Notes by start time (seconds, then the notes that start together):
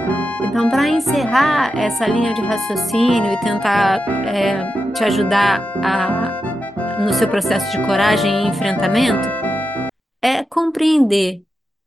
0.03 E2 F2 C3 F3
0.07 G3 G#3 F4 G#5 C6
0.39 C2 C3 G3 G#3 F4 G#5 C6
0.58 F5 G#5
0.73 F2 C3 F3 G3 G#3 F4 C5 G5
0.90 F5 G#5
1.06 C2 C3 E3 G3 E4 G5 A#5
1.25 E5 G5
1.40 G1 G2 C3 E3 G3 E4
1.73 C2 C3 E3 G3 E4 G5 A#5
2.07 F2 C3 F3 G#3 F4 G#5 C6
2.15 A#5
2.23 G#5 C6
2.41 C2 C3 F3 G#3 F4 G#5 C6
2.74 F2 C3 F3 G#3 F4 F5 G#5
2.92 G#5 C6
3.08 A#1 A#2 C#3 F3 A#3 F4 F5 A#5
3.42 F1 F2 C#3 F3 A#3 F4 F5 A#5
3.59 F5 G#5
3.74 A#1 A#2 C#3 F3 A#3 F4 C#5 F5
3.92 F5 G#5
4.07 C2 C3 G3 A#3 E4 E5 G5
4.24 C#5 F5
4.41 G1 G2 C3 G3 A#3 E4 E5 G5
4.58 F5 G#5
4.75 C2 C3 G3 A#3 E4 E5 G5
4.93 C5 F5
5.08 F2 C3 F3 G#3 F4
5.42 C2 C3 F3 G#3 F4
5.75 F2 C3 F3 G#3 F4
5.93 C5 F5
6.08 F2 C3 F3 A3 F4
6.43 C2 C3 F3 A3 F4 F5 A5
6.61 E5 G5
6.76 F2 C3 F3 A3 F4 C5 F5
7.09 C2 C3 E3 G3 E4 C5 E5
7.27 A#4 D5
7.44 G1 G2 C3 E3 G3 E4 C5 E5
7.60 E5 G5
7.76 C2 C3 E3 G3 E4
7.93 D5 F5
7.97 G1
8.01 G#1
8.05 A1
8.10 A#1 A#2 D3 F3 A#3 F4
8.43 F1 F2 D3 F3 A#3 F4 F5 A5
8.60 E5 G5
8.76 A#1 A#2 D3 F3 A#3 F4 D5 F5
8.97 A1 A#1
9.04 B1 E3 C4
9.08 C2 C3 G3 G4 C5 E5
9.42 G1 G2 E3 G3 C4 G4 E5 G5
9.75 C2 C3 E3 G3 C4 G4